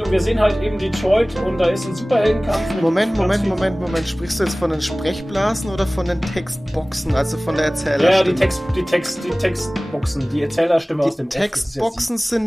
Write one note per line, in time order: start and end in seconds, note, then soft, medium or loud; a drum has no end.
0.03 0.73 F1 medium
0.03 3.53 C3 medium
0.03 3.53 F3 medium
0.03 0.67 G3 soft
0.03 10.58 A3 medium
0.03 0.46 A3 medium
0.03 3.53 E4 medium
0.03 0.68 E4 medium
0.03 0.49 A4 medium
0.03 closed hi-hat medium
0.47 1.33 D4 medium
0.47 1.38 D5 medium
0.47 closed hi-hat medium
0.77 1.61 E1 medium
0.77 closed hi-hat soft
0.93 snare loud
0.93 closed hi-hat medium
1.36 1.76 G3 soft
1.36 1.77 A3 soft
1.36 2.21 C4 medium
1.36 1.77 E4 medium
1.36 2.27 C5 medium
1.36 closed hi-hat medium
1.64 closed hi-hat soft
1.82 closed hi-hat medium
2.09 snare soft
2.09 closed hi-hat soft
2.24 2.66 E1 medium
2.24 2.32 D4 medium
2.24 2.30 D5 medium
2.24 closed hi-hat medium
2.52 3.09 E4 medium
2.52 3.08 E5 loud
2.52 closed hi-hat soft
2.70 snare loud
2.70 closed hi-hat medium
3.13 3.54 A#1 medium
3.13 closed hi-hat medium
3.44 closed hi-hat soft
3.56 4.26 B1 loud
3.56 7.06 C#3 medium
3.56 4.88 A3 soft
3.56 5.31 B3 medium
3.56 4.88 C#4 soft
3.56 7.05 D#4 medium
3.56 4.88 D#4 medium
3.56 closed hi-hat medium
3.87 snare soft
3.87 closed hi-hat soft
4.03 closed hi-hat medium
4.30 5.14 C#2 medium
4.30 closed hi-hat soft
4.46 snare loud
4.46 closed hi-hat medium
4.74 closed hi-hat soft
4.89 5.29 A3 medium
4.89 5.29 C#4 soft
4.89 5.30 D#4 medium
4.89 closed hi-hat medium
5.16 closed hi-hat medium
5.33 5.75 B1 medium
5.33 7.08 C#4 medium
5.33 closed hi-hat medium
5.62 closed hi-hat soft
5.77 6.19 B1 loud
5.77 closed hi-hat medium
6.06 closed hi-hat soft
6.22 6.67 B2 loud
6.22 snare loud
6.22 closed hi-hat medium
6.52 closed hi-hat soft
6.66 7.07 B1 medium
6.66 closed hi-hat medium
6.97 closed hi-hat soft
7.08 7.78 A#1 medium
7.08 10.58 D3 medium
7.08 7.47 A3 medium
7.08 10.58 D4 medium
7.08 10.58 F4 medium
7.08 7.50 A4 medium
7.08 kick loud
7.08 closed hi-hat medium
7.48 7.53 C#5 medium
7.53 8.39 D4 medium
7.53 8.38 D5 medium
7.53 closed hi-hat medium
7.83 8.67 A1 medium
7.83 closed hi-hat soft
7.99 snare loud
7.99 closed hi-hat medium
8.42 9.06 A3 medium
8.42 9.27 C4 medium
8.42 9.06 D4 medium
8.42 9.33 C5 medium
8.42 kick loud
8.42 closed hi-hat medium
8.69 kick medium
8.69 closed hi-hat soft
8.88 closed hi-hat medium
9.16 snare soft
9.16 closed hi-hat soft
9.29 9.72 G1 loud
9.29 9.38 A#3 medium
9.29 9.36 A#4 medium
9.29 closed hi-hat medium
9.58 10.15 A3 medium
9.58 10.14 A4 medium
9.58 closed hi-hat soft
9.76 snare loud
9.76 closed hi-hat medium
10.03 kick medium
10.19 10.58 G#1 medium
10.19 closed hi-hat medium
10.50 closed hi-hat soft